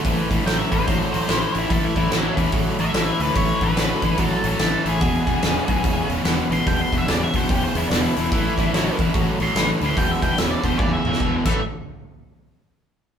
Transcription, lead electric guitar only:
0.46 0.58 G5 loud
0.59 0.73 E5 medium
0.73 1.53 C5 loud
1.58 1.71 E4 medium
1.69 1.83 A4 loud
1.84 1.96 E4 loud
1.97 2.38 E4 medium
2.81 3.21 E5 loud
3.21 3.35 B4 medium
3.36 3.63 C#5 medium
3.63 4.17 B4 loud
4.20 4.46 A4 loud
4.48 4.87 A4 medium
4.89 6.08 G#4 loud
6.53 6.66 C6 medium
6.67 6.80 G5 medium
6.81 6.94 C6 medium
6.98 7.09 E5 medium
7.11 7.23 D5 medium
7.23 7.35 E5 medium
7.37 7.49 C5 loud
7.50 7.63 G4 medium
7.64 7.76 C5 medium
7.77 7.87 E4 medium
7.88 8.02 D4 medium
8.02 8.16 E4 medium
8.17 8.97 E4 loud
9.43 9.68 C6 medium
9.86 9.97 C6 medium
9.98 10.11 G5 medium
10.11 10.22 E5 loud
10.22 10.38 G5 medium
10.38 10.50 E5 medium
10.50 10.64 D5 medium
10.65 10.78 C5 medium
10.78 10.91 D5 loud
10.93 11.32 E5 medium
11.46 11.60 E5 medium

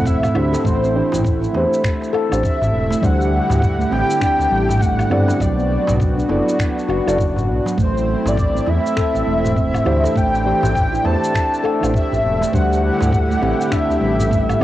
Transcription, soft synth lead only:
0.07 0.65 E5 loud
0.66 1.21 C5 medium
2.44 3.06 E5 loud
3.04 3.92 F#5 loud
3.93 4.82 G5 loud
4.81 5.42 F#5 loud
5.41 6.00 D5 medium
7.81 8.29 C5 medium
8.28 8.70 D5 medium
8.69 10.18 E5 loud
10.17 11.07 G5 loud
11.05 11.64 A5 loud
11.95 12.50 E5 loud
12.54 13.74 F#5 loud
13.72 14.62 E5 loud

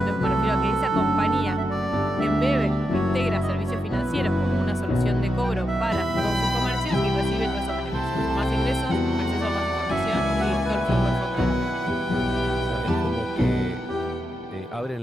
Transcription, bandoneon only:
0.00 0.24 B4 loud
0.23 1.40 A4 loud
1.47 1.56 F#5 loud
1.58 1.63 E5 medium
1.71 2.20 D5 loud
2.20 2.64 E5 loud
2.69 2.93 D5 medium
2.93 3.15 C#5 loud
3.18 3.40 E5 medium
3.43 3.53 D#5 medium
3.67 3.78 C#5 medium
3.92 4.88 B4 medium
5.43 5.49 G5 loud
5.56 5.61 F#5 medium
5.68 6.19 E5 loud
6.17 6.64 G5 loud
6.68 6.79 F#5 medium
6.94 7.05 E5 loud
7.20 7.42 G5 medium
7.44 7.55 F#5 medium
7.68 7.79 E5 loud
7.94 8.89 C5 medium
9.41 9.92 D5 loud
9.91 10.41 E5 loud
10.40 10.53 F#5 loud
10.51 10.57 C#5 medium
10.64 13.35 B4 loud
13.89 14.13 G4 medium

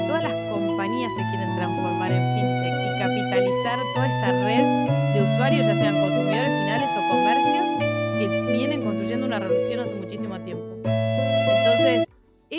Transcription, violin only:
0.00 0.71 E5 medium
0.69 1.20 B5 medium
1.18 1.64 A5 medium
1.62 2.09 G#5 medium
2.11 3.48 F#5 medium
3.49 3.97 B5 medium
3.96 4.44 A5 medium
4.42 4.88 G#5 medium
4.88 6.34 E5 medium
6.32 6.80 A5 medium
6.79 7.82 G#5 medium
7.80 8.83 D5 medium
8.82 10.36 C#5 soft
10.86 12.05 E5 loud

